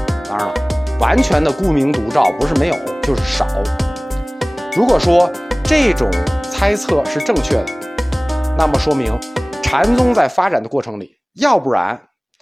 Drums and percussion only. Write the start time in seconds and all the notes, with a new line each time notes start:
0.08 kick, open hi-hat, cabasa
0.25 open hi-hat
0.39 cabasa
0.56 cross-stick, open hi-hat, cabasa
0.70 kick, open hi-hat, cabasa
0.87 open hi-hat
1.01 cabasa
1.18 open hi-hat, cabasa, claves
1.32 kick, open hi-hat, cabasa
1.49 open hi-hat
1.63 cabasa
1.80 cabasa
1.94 kick, cross-stick, open hi-hat, cabasa
2.11 open hi-hat
2.25 cabasa, claves
2.41 open hi-hat, cabasa
2.56 kick, open hi-hat, cabasa
2.72 open hi-hat, claves
2.87 cabasa
3.03 cross-stick, open hi-hat, cabasa
3.18 kick, open hi-hat, cabasa
3.34 open hi-hat
3.49 cabasa
3.65 open hi-hat, cabasa
3.79 kick, open hi-hat, cabasa
3.96 open hi-hat
4.11 cabasa
4.28 cabasa
4.41 kick, cross-stick, open hi-hat, cabasa
4.58 open hi-hat
4.72 cabasa, claves
4.89 open hi-hat, cabasa
5.03 kick, open hi-hat, cabasa
5.20 open hi-hat
5.35 cabasa
5.51 cross-stick, open hi-hat, cabasa
5.65 kick, open hi-hat, cabasa
5.82 open hi-hat
5.97 cabasa
6.13 open hi-hat, cabasa, claves
6.27 kick, open hi-hat, cabasa
6.44 open hi-hat
6.58 cabasa
6.75 cabasa
6.89 kick, cross-stick, open hi-hat, cabasa
7.06 open hi-hat
7.20 cabasa, claves
7.36 open hi-hat, cabasa
7.51 kick, open hi-hat, cabasa
7.67 open hi-hat, claves
7.82 cabasa
7.98 cross-stick, open hi-hat, cabasa
8.12 kick, open hi-hat, cabasa
8.29 open hi-hat
8.44 cabasa
8.60 open hi-hat, cabasa
8.74 kick, open hi-hat, cabasa
8.91 open hi-hat
9.06 cabasa
9.22 open hi-hat, cabasa
9.36 kick, cross-stick, open hi-hat, cabasa
9.53 open hi-hat
9.67 cabasa, claves
9.84 open hi-hat, cabasa
9.98 kick, open hi-hat, cabasa
10.15 open hi-hat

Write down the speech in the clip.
当然了，完全的孤名独照不是没有，就是少。如果说这种猜测是正确的，那么说明禅宗在发展的过程里，要不然。